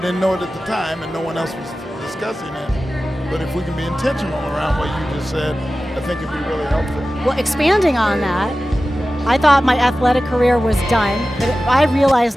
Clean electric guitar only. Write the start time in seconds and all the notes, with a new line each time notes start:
Already playing: G3 A#3 F4 G4
0.02 D5
0.35 G4
0.69 G3
1.01 F4
1.35 A#3
1.69 F4
2.02 D5
2.35 G4
2.68 C3
3.02 D#4
3.36 C4
3.69 D#4
4.02 D5
4.36 G4
4.69 C3
5.02 D#4
5.36 C4
5.69 D#4
6.04 D5
6.37 G4
6.71 D3
7.05 D4
7.38 A3
7.71 D4
8.05 D5
8.39 F#4
8.73 D3
9.06 D4
9.39 A3
9.73 D4
10.06 D5
10.39 F#4
10.73 F3
11.07 C4
11.41 A4
11.75 D#4
12.07 C4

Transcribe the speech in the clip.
didn't know it at the time, and no one else was discussing it. But if we can be intentional around what you just said, I think it'd be really helpful. Well, expanding on that, I thought my athletic career was done, but it, I realize